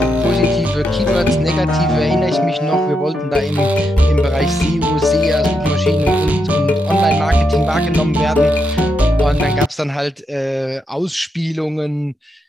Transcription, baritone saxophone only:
Already playing: C3
0.23 A#2
0.85 A2
1.06 A#2
1.68 D#3
1.89 A#2
2.30 C#3
2.52 D3

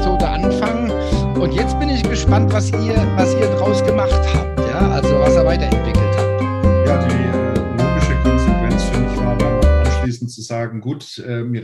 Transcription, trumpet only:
2.96 G4
3.19 G4
3.65 G4
4.11 G4
4.57 G4
5.03 G4
5.50 E4
5.73 G4
5.97 G4
6.42 G#4
6.65 G4
6.88 G#4
7.80 C5
8.25 C5
8.71 B4
9.18 G4
9.40 G4
9.64 B4

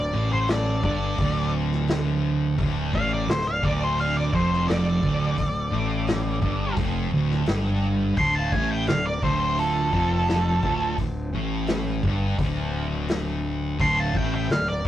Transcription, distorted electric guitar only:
0.13 A2
0.83 G2
1.19 D2
2.59 D2
2.94 A2
3.28 D2
3.62 D2
4.33 F2
5.02 D2
5.38 D2
5.72 A2
6.41 G2
6.77 F2
7.12 D2
7.48 G2
8.18 D2
8.53 A2
8.88 D2
9.23 D2
9.92 F2
10.62 D2
10.99 D2
11.34 A2
12.04 G2
12.39 D2
13.79 D2
14.15 A2
14.50 D2

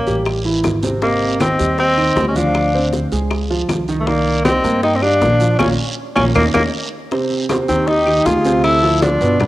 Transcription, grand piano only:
0.07 G3 G4
0.45 E3 E4
0.83 C3 C4
1.02 C3 C4
1.40 D#3 D#4
1.59 G3 G4
1.98 D#3 D#4
2.17 G3 G4
2.36 F3 F4
2.74 C4 C5
3.12 G#3 G#4
3.50 F3 F4
3.89 D#3 D#4
4.07 D#3 D#4
4.45 G3 G4
4.64 A#3 A#4
5.02 G3 G4
5.21 A#3 A#4
5.40 F3 F4
5.59 A#3 C#4 F4
6.16 A#3 C#4 F4
6.35 A#3 C#4 D#4
6.54 A#3 C#4 D#4
7.12 C3 C4 C5
7.50 C3 C4 C5
7.68 D#3 D#4 G4
8.07 D#3 D#4 G4
8.45 C3 C4 C5
8.83 F3 F4 A4
9.21 B2 B3 B4
9.40 B2 B3 B4

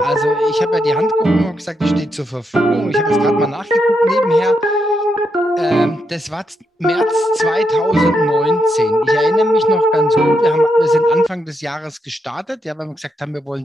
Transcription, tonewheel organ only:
Already playing: B4
0.16 A4
2.56 F4
2.94 G#4
3.71 A#4
4.07 C5
4.23 A#4
4.63 G#4
5.17 G#4
5.35 F4
6.84 F4
7.01 A4
7.40 A4
7.96 B4
8.14 A4
9.08 A4
10.19 A#4

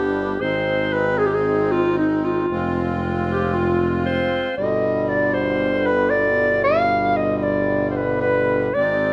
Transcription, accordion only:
Already playing: G3 B3 D4
0.41 G#3 C4 D#4
2.49 G#3 C4 F4
4.57 B2 D3 G3
8.75 G#3 C4 D#4

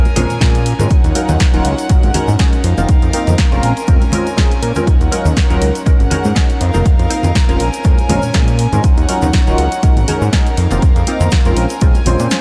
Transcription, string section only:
Already playing: C#4 A#4 G#5
0.90 D#4 C#5 F#5
1.89 C#4 A#4
2.64 D#4 F5
3.63 C#4 G#5
4.87 D#4 C#5 F#5
5.87 C#4 A#4 F#5
6.61 D#4 F5
7.60 C#4 G#5
8.84 D#4 C#5 F#5
9.83 C#4 A#4
10.57 D#4 F5
11.57 G#5

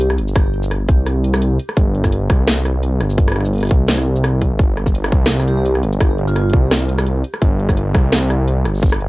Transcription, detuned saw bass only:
Already playing: C2
0.18 G1
0.54 G1
0.89 C2
1.77 G1
2.30 C2
3.01 G1
3.36 G1
3.71 C2
4.51 G1
4.59 G1
5.12 C2
5.83 G1
6.18 G1
6.53 C2
7.42 G1
7.95 C2
8.65 G1
9.01 G1

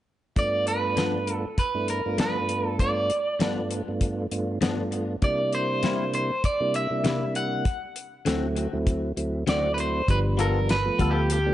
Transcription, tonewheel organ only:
0.36 G2 A3 B3 D4 F4
1.75 G2 A3 B3 D4 E4
2.06 G2 A3 B3 D4 F4
3.41 G2 A3 B3 D4 F4
3.88 G2 A3 B3 D4 F4
4.31 G2 A3 B3 D4 F4
4.61 G2 A3 B3 D4 F4
5.22 C3 G3 A#3 D4 E4
6.60 C3 G3 A#3 D4 E4
6.90 C3 G3 A#3 D4 E4
8.26 D2 F#3 A3 C4 E4
8.73 D2 F#3 A3 C4 E4
9.17 D2 F#3 A3 C4 E4
9.47 D2 F#3 A3 C4 E4
10.09 F3 G3 B3 D4
10.86 F3 A3 B3 F4
11.46 F3 A3 B3 D4

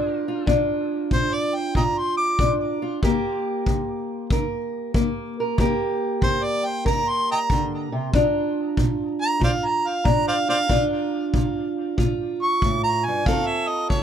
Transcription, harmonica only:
1.13 C5
1.34 D5
1.55 G5
1.76 D#5 G5 A#5
1.98 C6
2.17 D6
6.23 C5
6.44 D5
6.66 G5
6.86 A#5
7.09 C6
7.32 D#5 G5 A#5
9.21 A#5
9.44 C5 D5 F5
9.65 A#5
9.87 F5
10.07 A#5
10.28 C5 D5 F5
10.49 C5 D5 F5
12.42 C#6
12.84 A#5
13.05 G#5
13.27 F5
13.47 E5
13.67 D#5
13.89 C#5

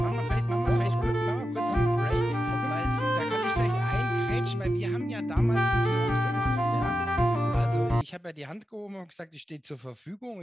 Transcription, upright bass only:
Already playing: A#2
0.30 A#2
0.67 A#2
1.03 A#2
1.40 A2
1.76 A#2
2.12 A#2
2.47 A#2
2.84 A#2
3.20 A2
3.56 A#2
3.92 A#2
4.28 A#2
4.64 A#2
5.00 A2
5.36 A#2
5.72 A#2
6.08 A#2
6.45 A#2
6.81 F2
7.17 A#2
7.54 A#2
7.89 A#2

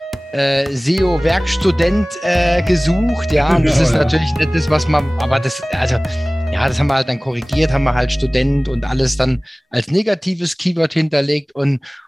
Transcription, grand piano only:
Already playing: D#5
0.98 G#4
1.19 A#4
1.40 B4
1.82 C#5
2.24 D#5
2.45 E5
2.67 D#5
2.88 E5
3.09 D#5
3.93 F#5
4.15 G#5
4.36 G#4
4.57 A#4
4.78 B4
5.20 C#5
5.62 D#5
5.83 E5
6.05 D#5
6.26 E5
6.47 D#5
7.52 D#5

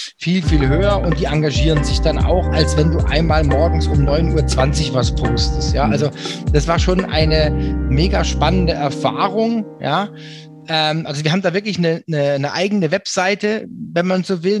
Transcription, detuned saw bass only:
0.47 A#1
1.55 A#1
2.21 D#2
3.08 A#1
3.29 D#2
3.95 C2
5.03 C2
7.21 C2

